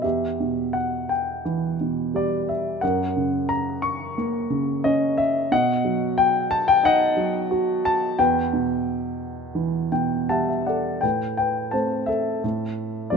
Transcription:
0.02 E2 G4 E5
0.40 B2
0.73 F#5
1.09 G5
1.45 E3
1.81 B2
2.14 G3 D5
2.49 E5
2.81 F#2 A#4 F#5
3.16 C#3
3.49 A#5
3.82 C#6
4.18 A#3
4.50 C#3
4.84 C#4 D#5
5.18 E5
5.52 B2 D#5 F#5
5.85 F#3
6.18 G5
6.51 A5
6.68 G5
6.83 D#4 D#5 F#5
7.17 F#3
7.51 F#4
7.85 A5
8.19 E2 B4 G5
8.53 B2
9.55 E3
9.92 B2 G5
10.29 G3 E5 F#5 A5
10.48 E5
10.66 A4 D5 F#5
11.01 A2 B4 G5
11.37 B4 G5
11.71 A3 C4 C5 A5
12.06 A4 E5
12.44 A2
13.10 F3 A3 C4 F4 D5

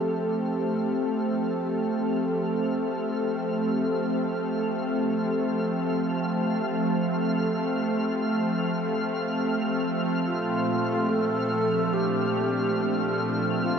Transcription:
Already playing: F3 A3 C4 G4 A4 F6
10.26 A#2 F4
11.09 A4
11.71 D4
11.93 G4
13.63 F4

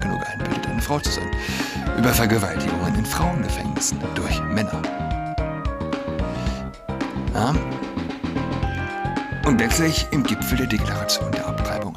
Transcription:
Already playing: F1 G4 C5
0.00 G#5
0.13 closed hi-hat
0.24 closed hi-hat
0.39 F1 G#3 D#4 F4 C5, closed hi-hat
0.52 G#5, snare, clap
0.67 F1
0.78 F2, kick, closed hi-hat
0.93 closed hi-hat
1.00 A5
1.05 F2 G#3 D#4 F4 G#4 A#5, kick, closed hi-hat
1.32 kick, closed hi-hat
1.48 C2, closed hi-hat
1.60 G#5, snare, clap
1.75 C2
1.82 E5
1.86 C#2 G#3 C#4 F4 C5 F5, kick, open hi-hat
2.02 C2, closed hi-hat
2.14 C#2 F5, kick, closed hi-hat
2.41 closed hi-hat
2.56 C#2 G#3 C#4 F4 C5, closed hi-hat
2.68 G#5, snare, clap
2.83 C#2
2.95 C#3, kick, closed hi-hat
3.10 closed hi-hat
3.21 C#3 G#3 C#4 F4 C5, kick, closed hi-hat
3.49 kick, closed hi-hat
3.64 C#2, closed hi-hat
3.77 snare, clap
3.91 C#2, closed hi-hat
4.02 D#2 G3 C#4 D#4 A#4, open hi-hat
4.18 D2, closed hi-hat
4.30 D#2 D#5, kick, closed hi-hat
4.57 closed hi-hat
4.72 D#2 G3 C#4 D#4 A#4, closed hi-hat
4.84 F5, snare, clap
5.00 D#2
5.11 D#3, kick, closed hi-hat
5.26 closed hi-hat
5.38 D#3 G3 C#4 D#4 A#4 D#5, kick, closed hi-hat
5.65 C#5, kick, closed hi-hat
5.80 D#2, closed hi-hat
5.93 snare, clap
6.08 D#2
6.19 A#1 G3 C#4 D#4 A#4 D#5, kick, open hi-hat
6.35 B1 E5, closed hi-hat
6.46 C2, kick, closed hi-hat
6.73 closed hi-hat
6.88 C2 G3 C4 E4 A#4, closed hi-hat
7.01 snare, clap
7.16 C2
7.27 C3, kick, closed hi-hat
7.42 closed hi-hat
7.54 C3 G3 C4 E4 A#4, kick, snare
7.70 snare
7.82 snare
7.96 E2, snare
8.09 snare
8.23 E2, snare
8.35 D#1 G3 C4 E4 C5, snare
8.50 E1, snare
8.62 F1 F4 G#4 G5, kick, crash
8.77 G3 D#4 F4 G4
8.89 closed hi-hat
9.04 F1 G#5, closed hi-hat
9.17 snare, clap
9.31 F1
9.43 F2 D#4 F4 G4 G#4 G5, kick, closed hi-hat
9.58 closed hi-hat
9.70 F2 D#5, kick, closed hi-hat
9.85 closed hi-hat
9.97 kick, closed hi-hat
10.12 C2, closed hi-hat
10.25 F5, snare, clap
10.40 C2
10.51 F#1, kick, open hi-hat
10.67 G1, closed hi-hat
10.78 G#1 G4 C5 D#5, kick, closed hi-hat
10.93 G#3 D#4 G4 C5, closed hi-hat
11.05 closed hi-hat
11.21 G#1, closed hi-hat
11.33 D#5, snare, clap
11.47 G#1
11.59 G#2 G#3 D#4 G4 C5, kick, closed hi-hat
11.75 C5, closed hi-hat

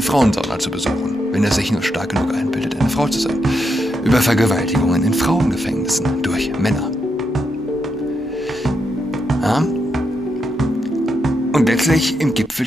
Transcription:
Already playing: D4
0.05 A4
0.21 cajon bass, cajon slap
0.38 D4
0.54 A4
0.86 A3 C4, cajon bass, cajon slap
1.18 A4, cajon slap
1.51 C4, cajon bass, cajon slap
1.84 A4
2.16 C4, cajon bass, cajon slap
2.48 G4
2.81 A3 C4, cajon bass
3.14 E4
3.29 cajon slap
3.45 C4, cajon bass
3.77 A4, cajon slap
3.94 cajon slap
4.09 C4, cajon bass
4.26 cajon slap
4.44 A4
4.58 cajon slap
4.75 A3 C4, cajon bass
5.09 E4
5.24 cajon slap
5.40 C4, cajon bass
5.73 A4, cajon slap
5.89 cajon slap
6.05 C4, cajon bass
6.22 cajon slap
6.38 G4
6.54 cajon slap
6.70 D4, cajon bass
7.03 F#4
7.19 cajon slap
7.35 D4, cajon bass
7.68 A4, cajon slap
7.84 cajon slap
8.01 D4
8.17 cajon slap
8.33 A4
8.49 cajon slap
8.65 G3 B3, cajon bass
8.97 D4
9.14 cajon slap
9.30 B3, cajon bass
9.62 G4
9.94 B3, cajon bass, cajon slap
10.11 cajon slap
10.26 F#4
10.43 cajon slap
10.59 A3 C4, cajon bass
10.92 E4
11.08 cajon slap
11.24 C4, cajon bass
11.56 A4, cajon slap
11.73 cajon slap
11.89 C4, cajon bass
12.06 cajon slap
12.21 A4
12.38 cajon slap

